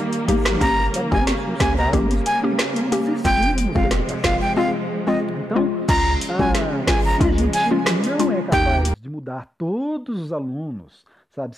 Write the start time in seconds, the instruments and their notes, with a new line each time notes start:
Already playing: string section D#3 G3 A#3
0.13 closed hi-hat
0.28 808-style bass G#1, synth pluck A#3 D#4 G4, closed hi-hat
0.45 cross-stick, snare
0.61 808-style bass G1, string section C#3, synth pluck A#3 C#4 G4, flute A#5, kick, closed hi-hat
0.94 closed hi-hat
1.11 808-style bass F1, synth pluck A#3 C#4 G4, flute G#5, kick
1.27 snare, closed hi-hat
1.60 808-style bass C#2, synth pluck A#3 C#4 G4, flute G#5, kick, cross-stick, snare, closed hi-hat
1.78 flute A#5
1.93 808-style bass G1, synth pluck A#3 C#4 G4, kick, closed hi-hat
2.11 closed hi-hat
2.26 flute G#5, closed hi-hat
2.43 synth pluck A#3 C#4 G4
2.59 cross-stick, snare, closed hi-hat
2.76 closed hi-hat
2.92 synth pluck A#3 C#4 G4, closed hi-hat
3.25 808-style bass F1, string section C3 F3 G#3, synth pluck G#3 C4 F4, flute G5, kick, closed hi-hat
3.43 closed hi-hat
3.58 closed hi-hat
3.75 808-style bass F1, synth pluck G#3 C4 F4, flute F5, kick
3.91 cross-stick, snare, closed hi-hat
4.09 closed hi-hat
4.24 808-style bass F1, synth pluck G#3 C4 F4, flute F5, kick, cross-stick, snare, closed hi-hat
4.41 flute G5
4.57 synth pluck G#3 C4 F4, flute F5
5.07 synth pluck G#3 C4 F4, flute D#5
5.55 synth pluck G#3 C4 F4
5.88 808-style bass C#2, string section C#3 F3 G#3, synth pluck G#3 C#4 F4, flute A#5, kick, closed hi-hat, crash
6.21 closed hi-hat
6.39 808-style bass A#1, synth pluck G#3 C#4 F4, flute G#5, kick
6.55 snare, closed hi-hat
6.87 808-style bass G#1, synth pluck G#3 C#4 F4, flute G#5, kick, cross-stick, snare, closed hi-hat
7.05 flute A#5
7.20 808-style bass C#2, synth pluck G#3 C#4 F4, kick, closed hi-hat
7.38 closed hi-hat
7.53 flute G#5, closed hi-hat
7.71 synth pluck G#3 C#4 F4
7.86 cross-stick, snare, closed hi-hat
8.04 closed hi-hat
8.19 synth pluck G#3 C#4 F4, closed hi-hat
8.52 808-style bass D#2, string section D#3 G3 A#3, synth pluck A#3 D#4 G4, flute G5, kick, closed hi-hat
8.85 closed hi-hat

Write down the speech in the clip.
Insisto, para não nos frustrarmos e para não desistirmos da educação. Então, ah, se a gente não é capaz de mudar todos os alunos, sabe?